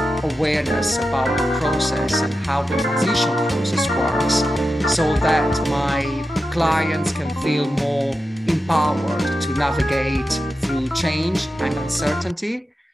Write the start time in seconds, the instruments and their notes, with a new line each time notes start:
Already playing: tonewheel organ C2
0.00 tonewheel organ A3 D#4 F4 A4
0.17 ride
0.30 tonewheel organ A#1, kick, ride
0.42 tonewheel organ A1, snare
0.53 tonewheel organ F1, snare, ride
0.65 tonewheel organ F1, hollow-body jazz guitar F3 A3 D4, kick, hi-hat pedal, ride
0.70 tonewheel organ G#3 G#4
0.89 tonewheel organ F1 A#3 A#4, ride
1.01 tonewheel organ G1, kick, ride
1.26 hollow-body jazz guitar F3 B3 D4, tonewheel organ B3 F4 G4 B4, ride
1.37 tonewheel organ B1, kick, hi-hat pedal, ride
1.61 tonewheel organ G3 C4 G4, ride
1.65 tonewheel organ D#4
1.72 tonewheel organ C2, kick, ride
1.97 ride
2.08 tonewheel organ G2, hollow-body jazz guitar G3 A#3 D#4, kick, hi-hat pedal, ride
2.13 tonewheel organ A#3 D#4 G4 A#4
2.31 ride
2.44 tonewheel organ F2, kick, ride
2.67 hollow-body jazz guitar D#3 A3 C4, ride
2.72 tonewheel organ C#4 C#5
2.78 tonewheel organ A2, kick, hi-hat pedal, ride
2.84 tonewheel organ C4 F4 A4 C5
3.02 snare, ride
3.07 tonewheel organ A#3 D4 F4 A#4
3.14 tonewheel organ A#2, kick, ride
3.38 ride
3.49 tonewheel organ G2, hollow-body jazz guitar F3 A3 D4, kick, hi-hat pedal, ride
3.73 snare, ride
3.77 tonewheel organ C#4 C#5
3.85 tonewheel organ F2, kick, ride
3.89 tonewheel organ A#3 D4 F4 A#4
3.98 tonewheel organ D2
4.08 tonewheel organ A#1, ride
4.12 tonewheel organ A3 D4 F4 A4
4.20 tonewheel organ C2, hollow-body jazz guitar F3 A3 D4, kick, hi-hat pedal, ride
4.44 ride
4.56 tonewheel organ D2, hollow-body jazz guitar F3 A3 D4, kick, ride
4.80 tonewheel organ F4 A4, snare, ride
4.85 tonewheel organ A3 D4
4.92 tonewheel organ A#1, kick, hi-hat pedal, ride
4.99 tonewheel organ G#3 G#4
5.16 kick, ride
5.21 tonewheel organ A3 D4 F4 A4
5.28 tonewheel organ A1, hollow-body jazz guitar F3 A3 D4, kick, ride
5.52 kick, ride
5.64 tonewheel organ C2, hollow-body jazz guitar F3 A3 D4, kick, hi-hat pedal, ride
5.88 snare, ride
5.93 tonewheel organ C#4
6.00 tonewheel organ A#1, kick, ride
6.05 tonewheel organ D4
6.24 ride
6.29 tonewheel organ E4
6.36 tonewheel organ D2, kick, snare, hi-hat pedal, ride
6.43 tonewheel organ F4
6.59 hollow-body jazz guitar F3 A3 D4, ride
6.67 tonewheel organ A4
6.71 tonewheel organ G2, kick, ride
6.79 tonewheel organ F4
6.94 ride
7.06 tonewheel organ F2, kick, snare, hi-hat pedal, ride
7.15 tonewheel organ D4
7.25 tonewheel organ B3
7.30 ride
7.36 tonewheel organ C4
7.41 tonewheel organ D3, hollow-body jazz guitar D3 A3 C4 F#4, kick, ride
7.64 ride
7.77 tonewheel organ A#2, kick, snare, hi-hat pedal, ride
8.01 ride
8.12 tonewheel organ A2, kick, ride
8.36 ride
8.48 tonewheel organ F#2, kick, snare, hi-hat pedal, ride
8.72 hollow-body jazz guitar F3 A#3 D4, tonewheel organ D4, ride
8.84 tonewheel organ G2 E4, kick, ride
8.96 snare
9.08 tonewheel organ F4, snare, ride
9.19 tonewheel organ F2, hollow-body jazz guitar F3 A#3 D4, kick, snare, hi-hat pedal, ride
9.25 tonewheel organ G4
9.44 ride
9.55 tonewheel organ D2 A#4, kick, ride
9.80 tonewheel organ G#4, kick, ride
9.91 tonewheel organ C#2, hi-hat pedal
10.15 tonewheel organ G4, kick, ride
10.27 tonewheel organ C2, hollow-body jazz guitar G3 A#3 D#4, kick, ride
10.50 ride
10.63 tonewheel organ A#1, kick, snare, hi-hat pedal, ride
10.69 tonewheel organ F4
10.86 ride
10.91 tonewheel organ E4
10.99 tonewheel organ F2, kick, ride
11.03 tonewheel organ D#4
11.23 ride
11.35 tonewheel organ C2, kick, snare, hi-hat pedal, ride
11.47 tonewheel organ A1
11.58 tonewheel organ F1, hollow-body jazz guitar F3 A3 D4, ride
11.63 tonewheel organ C4
11.71 tonewheel organ A#1, kick, ride
11.77 tonewheel organ D4
11.95 ride
11.99 tonewheel organ E4
12.06 tonewheel organ F2, kick, snare, hi-hat pedal, ride
12.12 tonewheel organ F4